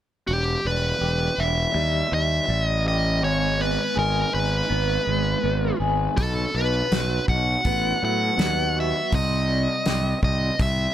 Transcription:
0.27 E1 E2 G4
0.65 E1 G3 B4
1.01 E1 G4
1.38 E1 E4 E5
1.75 D#2 G3
2.12 D#2 E5
2.48 A1 G3
2.66 D#5
2.86 G4 D#5
3.22 G#1 G#2 C#5
3.58 B3 B4
3.96 G#1 G#4 A#4
4.32 G#1 D#4 B4
4.69 G#1 B3
5.05 G#1 G#3
5.43 G#1 B3
5.80 G#1 G#4
6.17 B1 B2 A4, kick, open hi-hat
6.55 B1 B3 B4
6.92 B1 F#4, snare, open hi-hat
7.28 B1 F#5, kick
7.65 A1 B3, kick, open hi-hat
8.02 A2 F#3 F#5
8.38 D#2 B3, snare, open hi-hat
8.76 F#4 E5
9.12 C2 C3 D#5, kick, open hi-hat
9.49 G3
9.86 C2 G4, snare, open hi-hat
10.23 C2 D#5, kick
10.59 C2 E5, kick, open hi-hat

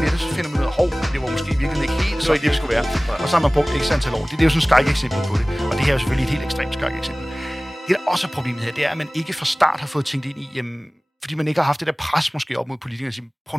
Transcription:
Already playing: C2 C5 B5 E6
0.06 kick, snare, clap, closed hi-hat, tambourine
0.20 E4 B4 C5 A5, snare, tambourine
0.31 G1, closed hi-hat, open hi-hat, high conga
0.44 closed hi-hat, tambourine
0.55 E4 B4 C5 G5, kick, closed hi-hat, tambourine
0.68 tambourine
0.79 C2, kick, open hi-hat
0.92 E4 B4 C5 G5, cross-stick, open hi-hat, tambourine
1.03 kick, snare, clap, closed hi-hat, tambourine, high conga
1.16 snare, tambourine
1.27 G1 E4 B4 C5 E5, closed hi-hat, open hi-hat
1.40 closed hi-hat, tambourine
1.51 kick, closed hi-hat, tambourine
1.64 E4 B4 C5 G5, tambourine, high conga
1.74 G1 E4 B4 C5 B5, closed hi-hat, open hi-hat
1.88 C2 E4 B4 C5 G5, closed hi-hat, tambourine
1.99 kick, snare, clap, closed hi-hat, tambourine
2.11 E4 B4 C5 A5, snare, tambourine
2.23 F1 F5 G6 A6, closed hi-hat, open hi-hat, high conga
2.36 closed hi-hat, tambourine
2.46 F4 A4 E5 G5, kick, closed hi-hat, tambourine
2.60 tambourine
2.71 F1, closed hi-hat, open hi-hat
2.84 F4 A4 E5 G5, snare, closed hi-hat, tambourine
2.95 kick, snare, clap, closed hi-hat, tambourine, high conga
3.08 tambourine
3.19 F2 F4 A4 E5 G5, closed hi-hat, open hi-hat
3.32 snare, closed hi-hat, tambourine
3.43 kick, closed hi-hat, tambourine
3.55 F4 A4 E5 G5, tambourine, high conga
3.67 C2 F4 A4 E5 C6, snare, closed hi-hat, open hi-hat
3.80 F1 F4 A4 E5 G5, snare, closed hi-hat, tambourine
3.90 kick, snare, clap, closed hi-hat, tambourine
4.04 F4 A4 E5 A5, snare, closed hi-hat, tambourine
4.15 A1 A4 G5 B5 C6, closed hi-hat, open hi-hat, high conga
4.28 closed hi-hat, tambourine
4.39 C4 A4 B4 G5, kick, closed hi-hat, tambourine
4.52 tambourine
4.63 A1, kick, open hi-hat
4.76 C4 A4 B4 G5, cross-stick, open hi-hat, tambourine
4.86 kick, snare, clap, closed hi-hat, tambourine, high conga
5.00 snare, tambourine
5.11 G2 C4 A4 B4 E5, closed hi-hat, open hi-hat
5.24 closed hi-hat, tambourine
5.35 G4 F5 A5, kick, clap, closed hi-hat, tambourine
5.47 F4 A4 C5 G5, tambourine, high conga
5.59 D2 F4 A4 C5 B5, closed hi-hat, open hi-hat
5.71 G1 F4 A4 C5 G5, snare, closed hi-hat, tambourine
5.83 kick, snare, clap, closed hi-hat, tambourine
5.96 C2 F4 A4 C5 A5, tambourine
6.07 C2 C4 E4 B4 C5 G5 B5 E6, kick, crash, high conga
6.19 tambourine

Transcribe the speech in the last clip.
med det, så finder man ud af, hov, det var måske i virkeligheden ikke helt sådan, det, det skulle være. Og så har man brugt x antal år. Det, det er jo sådan et skrækeksempel på det. Og det her er jo selvfølgelig et helt ekstremt skrækeksempel. Det, der også er problemet her, det er, at man ikke fra start har fået tænkt ind i, jamen, fordi man ikke har haft det der pres måske op mod politikerne, at sige, prøv